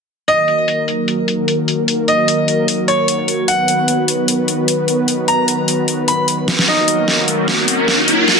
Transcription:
0.28 D#3 F#3 A#3 F#4 A#4 D#5, closed hi-hat
0.48 closed hi-hat
0.68 closed hi-hat
0.88 closed hi-hat
1.08 closed hi-hat
1.28 closed hi-hat
1.48 closed hi-hat
1.68 closed hi-hat
1.88 closed hi-hat
2.08 D#5, closed hi-hat
2.28 closed hi-hat
2.48 closed hi-hat
2.68 closed hi-hat
2.88 C#5, closed hi-hat
3.08 closed hi-hat
3.28 closed hi-hat
3.48 D#3 B3 B4 F#5, closed hi-hat
3.68 closed hi-hat
3.88 closed hi-hat
4.08 closed hi-hat
4.28 closed hi-hat
4.48 closed hi-hat
4.68 closed hi-hat
4.88 closed hi-hat
5.08 closed hi-hat
5.28 A#5, closed hi-hat
5.48 closed hi-hat
5.68 closed hi-hat
5.88 closed hi-hat
6.08 B5, closed hi-hat
6.28 closed hi-hat
6.48 snare, closed hi-hat
6.59 snare
6.68 D#3 F#3 A#3 D#4 F#4 A#4 D#5, snare, riser
6.88 closed hi-hat
7.08 snare
7.28 closed hi-hat
7.48 snare
7.68 closed hi-hat
7.88 snare
8.08 closed hi-hat
8.28 snare

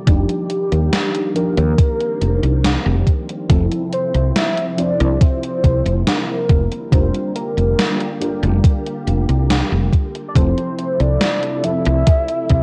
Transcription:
Already playing: D#3 G3 A#3 D5
0.06 F1 F3 D4 D#4 G4, kick, closed hi-hat
0.29 closed hi-hat
0.50 closed hi-hat
0.72 D#2, closed hi-hat
0.93 snare, closed hi-hat
1.15 closed hi-hat
1.34 F3 C4 D4 D#4 G4 A#4, closed hi-hat
1.57 D#2, closed hi-hat
1.78 kick, closed hi-hat
2.01 closed hi-hat
2.21 F1, closed hi-hat
2.43 C2, closed hi-hat
2.64 snare, closed hi-hat
2.86 F1
3.07 kick, closed hi-hat
3.29 closed hi-hat
3.49 F1 C3 F3 C4 E4 A4, kick, closed hi-hat
3.72 closed hi-hat
3.93 C5, closed hi-hat
4.14 C2, closed hi-hat
4.36 E5, snare, closed hi-hat
4.57 closed hi-hat
4.72 E5
4.77 F3 C4 E4 C5 D5, closed hi-hat
5.00 C2, closed hi-hat
5.21 C5, kick, closed hi-hat
5.43 closed hi-hat
5.64 C2, kick, closed hi-hat
5.86 F1, closed hi-hat
6.07 A#4, snare, closed hi-hat
6.49 F1 D3 G3 A#3 G4, kick, closed hi-hat
6.72 closed hi-hat
6.91 F1 G3 D4 F4 A#4 C5, kick, closed hi-hat
7.14 closed hi-hat
7.36 A#4, closed hi-hat
7.57 F1, closed hi-hat
7.79 snare, closed hi-hat
8.00 closed hi-hat
8.20 G3 D4 F4 A#4, closed hi-hat
8.43 F1, closed hi-hat
8.64 kick, closed hi-hat
8.86 closed hi-hat
9.07 F1, closed hi-hat
9.29 C2, closed hi-hat
9.50 snare, closed hi-hat
9.72 F1
9.93 kick, closed hi-hat
10.15 closed hi-hat
10.28 D5
10.34 F1 C3 F3 A3 C4 E4 A4 C5, kick, closed hi-hat
10.58 closed hi-hat
10.79 closed hi-hat
11.00 C2 D5, closed hi-hat
11.21 snare, closed hi-hat
11.43 closed hi-hat
11.63 F3 C4 E4 A4 E5, closed hi-hat
11.85 C2, closed hi-hat
12.07 kick, closed hi-hat
12.28 closed hi-hat
12.49 C2, kick, closed hi-hat

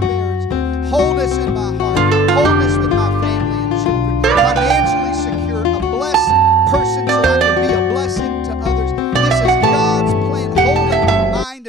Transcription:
0.02 D2 F#2 F#4
0.51 D2 C4
0.98 C2 D2 F#4
1.31 C4
1.47 A1 D2
1.80 F#4
1.95 G1 G2 D3 B3 D4 F4
2.11 A4
2.28 F4
2.43 F1 G2 D4 G4
2.91 G1 G2 F4
3.22 D4
3.40 A1 G2
3.71 F4
3.85 B1 G2 F4
4.24 B4 D5
4.35 C2 G2 D4 D5 F5
4.56 B4 G5
4.70 G5
4.83 D2 G2 F4
5.18 D4
5.32 E2 G2
5.65 F4
5.80 D2 F#4
6.14 A5
6.27 D2 F#2 C4
6.73 D2 A2 F#4
7.07 C4 D5
7.23 D2 E2 C5
7.41 D5
7.57 F#4
7.68 D2 F#2 F#4
8.16 D2 C4
8.65 C2 D2 F#4
8.96 C4, muted upright bass stroke
9.12 B1 D2 D5
9.31 E5
9.45 F#4 F#5
9.60 A1 A2 E3 A3 C#4 A5
9.65 G4
10.07 G1 A2 C#4
10.55 E1 A2 G4 F#5
10.76 A5
10.87 C#4
10.92 E5
11.02 F#1 A2
11.08 E5
11.35 G4

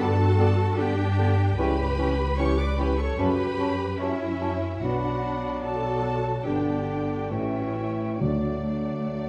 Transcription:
Already playing: D4 F#4
0.00 G2 D3 G3 B3 A4 D5 A5
0.37 D3 B3 D5 G5
0.76 D3 B3 D4 G4 D5 G5
1.17 D3 B3 D5 G5
1.56 C#2 C#3 E3 G3 C#4 E4 G4 B4 C#5 G5 B5
1.98 E3 C#4 C#5 G5
2.37 E3 C#4 G4 C#5 G5 C#6
2.58 B4 D5 D6
2.75 C#4 G4 B4 C#5 G5 B5
2.80 E3
2.97 A4 C#5 C#6
3.16 F#2 C#3 F#3 A3 C#4 F#4 G4 B4 C#5 A5 B5
3.58 F#3 C#4 C#5 A5
3.99 F#3 C#4 E4 C#5 E5 A5
4.40 F#3 C#4 C#5 A5
4.82 B1 B2 F#3 B3 D4 F#4 D5 F#5 B5
5.63 F#4 A4 A5
6.43 G1 G2 D3 B3 D4 G4 D5 G5
7.29 A1 A2 E3 A3 C#4 E4 G4 C#5 E5 G5
7.39 F#4
7.48 E4
7.57 F#4
7.65 E4
7.75 F#4
7.83 E4
8.20 D2 A2 D3 F#3 A3 D4 F#4 D5 F#5
8.24 A3

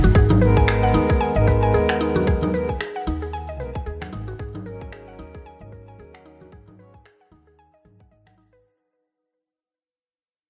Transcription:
0.04 G#1 F#4, closed hi-hat, high conga, low conga, shaker
0.15 G#1 G#4, kick, shaker
0.30 D#4, low conga, shaker
0.39 G#3 B3 D#4 A#4 B4, shaker
0.57 G#5, kick, shaker
0.68 G#4, finger snap, shaker
0.83 F#5, shaker
0.94 D#2 D#4, shaker
1.09 G#4, kick, shaker
1.21 G#5, shaker
1.35 G#1 G#3 B3 D#4 D#5, shaker
1.39 A#4
1.47 B4, kick, shaker
1.63 G#5, shaker
1.74 D#2 G#4, shaker
1.89 F#5, finger snap, shaker
2.01 D#4, shaker
2.16 F#4, low conga, shaker
2.27 G#4, kick, shaker
2.42 D#4, low conga, shaker
2.53 G#3 B3 D#4 A#4 B4, shaker
2.69 G#5, kick, shaker
2.80 G#4, finger snap, shaker
2.96 F#5, shaker
3.07 D#2 D#4, shaker
3.22 G#4, shaker
3.33 G#5, shaker
3.49 D#5, shaker
3.59 B1 G#3 B3 D#4 A#4 B4, shaker
3.75 G#5, kick, shaker
3.86 D#2 G#4, shaker
4.02 F#5, finger snap, low conga, shaker
4.13 G#1 D#4, shaker
4.28 F#4, shaker
4.39 G#1 G#4, kick, shaker
4.55 D#4, low conga, shaker
4.65 F#3 C#4 D#4 A#4, shaker
4.82 G#5, kick, shaker
4.93 G#4, finger snap, shaker
5.08 F#5, shaker
5.19 D#2 D#4, shaker
5.35 G#4, kick, shaker
5.46 G#5, shaker
5.59 G#1 F#3 C#4 D#4 A#4 D#5, shaker
5.72 A#4, kick, shaker
5.88 G#5, shaker
5.99 D#2 G#4, shaker
6.14 F#5, finger snap, shaker
6.26 D#4, shaker
6.41 F#4, low conga, shaker
6.52 G#1 G#4, kick, shaker
6.68 D#4, low conga, shaker
6.78 G#3 C#4 F#4 B4 C#5, shaker
6.94 G#5, kick, shaker
7.05 G#4, finger snap, shaker
7.21 F#5, shaker
7.31 D#2 D#4, shaker
7.47 G#4, shaker
7.59 G#5, shaker
7.74 D#5, shaker
7.85 G#1 G#4, low conga, shaker
8.00 F#5, kick, shaker
8.11 G#1 D#5, shaker
8.27 F#5, finger snap, low conga, shaker
8.38 D#4, shaker
8.53 B4, shaker

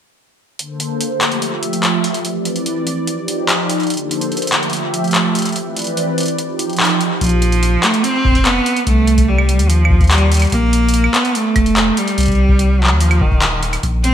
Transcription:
0.59 D3 A#3 A4 C5, closed hi-hat
0.80 closed hi-hat
1.01 closed hi-hat
1.21 F3 A3 G4 E5, clap, closed hi-hat
1.32 closed hi-hat
1.42 closed hi-hat
1.63 closed hi-hat
1.73 closed hi-hat
1.83 clap, closed hi-hat
2.04 closed hi-hat
2.14 closed hi-hat
2.25 E3 C4 B4 D5, closed hi-hat
2.45 closed hi-hat
2.56 closed hi-hat
2.66 closed hi-hat
2.87 closed hi-hat
3.07 F3 D#4 G4, closed hi-hat
3.28 closed hi-hat
3.49 clap, closed hi-hat
3.70 closed hi-hat
3.80 closed hi-hat
3.83 closed hi-hat
3.87 A#3 A4 C5, closed hi-hat
3.90 D3, closed hi-hat
3.94 closed hi-hat
3.97 closed hi-hat
4.11 closed hi-hat
4.21 closed hi-hat
4.32 closed hi-hat
4.37 closed hi-hat
4.42 closed hi-hat
4.47 closed hi-hat
4.52 F3 A3 G4 E5, clap, closed hi-hat
4.63 closed hi-hat
4.70 closed hi-hat
4.73 closed hi-hat
4.77 closed hi-hat
4.94 closed hi-hat
5.04 closed hi-hat
5.08 closed hi-hat
5.11 clap, closed hi-hat
5.14 closed hi-hat
5.35 closed hi-hat
5.39 closed hi-hat
5.42 closed hi-hat
5.45 closed hi-hat
5.49 closed hi-hat
5.52 E3 C4, closed hi-hat
5.56 B4 D5, closed hi-hat
5.77 closed hi-hat
5.79 closed hi-hat
5.82 closed hi-hat
5.84 closed hi-hat
5.87 closed hi-hat
5.97 closed hi-hat
6.18 closed hi-hat
6.20 closed hi-hat
6.23 closed hi-hat
6.26 closed hi-hat
6.28 closed hi-hat
6.38 F3 D#4 G4, closed hi-hat
6.59 closed hi-hat
6.70 closed hi-hat
6.73 closed hi-hat
6.76 clap, closed hi-hat
6.80 clap, closed hi-hat
6.83 clap, closed hi-hat
6.85 closed hi-hat
6.87 clap, closed hi-hat
7.01 closed hi-hat
7.21 A#1 F3, kick, closed hi-hat
7.24 closed hi-hat
7.26 closed hi-hat
7.29 closed hi-hat
7.42 closed hi-hat
7.52 closed hi-hat
7.63 closed hi-hat
7.83 A3, clap, closed hi-hat
7.94 closed hi-hat
8.04 C4, closed hi-hat
8.25 F1, kick
8.28 kick
8.32 kick, closed hi-hat
8.35 kick
8.39 kick
8.42 B3, kick, clap, closed hi-hat
8.66 closed hi-hat
8.76 closed hi-hat
8.87 C2 A3, kick, closed hi-hat
9.07 closed hi-hat
9.18 kick, closed hi-hat
9.28 G3
9.38 claves
9.49 closed hi-hat
9.59 D#2, closed hi-hat
9.70 F3, closed hi-hat
9.85 claves
9.90 kick
10.01 kick, closed hi-hat
10.04 closed hi-hat
10.07 clap, closed hi-hat
10.11 G3, closed hi-hat
10.14 closed hi-hat
10.18 closed hi-hat
10.32 closed hi-hat
10.34 closed hi-hat
10.37 closed hi-hat
10.39 closed hi-hat
10.42 closed hi-hat, claves
10.45 closed hi-hat
10.47 closed hi-hat
10.50 closed hi-hat
10.52 A#1 A#3, kick, closed hi-hat
10.73 closed hi-hat
10.89 closed hi-hat
10.94 closed hi-hat
11.04 claves
11.14 B3, clap, closed hi-hat
11.25 closed hi-hat
11.35 A3, closed hi-hat
11.56 F1, kick, closed hi-hat, claves
11.66 closed hi-hat
11.77 clap, closed hi-hat
11.97 G3, closed hi-hat
12.08 closed hi-hat
12.18 C2, closed hi-hat
12.20 closed hi-hat
12.23 closed hi-hat
12.26 kick, closed hi-hat
12.28 closed hi-hat
12.35 closed hi-hat
12.49 kick
12.59 closed hi-hat
12.80 F#3, clap
12.87 D#2, clap
13.01 F3, closed hi-hat
13.11 closed hi-hat, claves
13.21 D#1 D#3, kick
13.32 kick
13.42 clap, closed hi-hat
13.63 closed hi-hat
13.73 closed hi-hat, claves
13.83 A#1, kick, closed hi-hat
14.04 C4, closed hi-hat

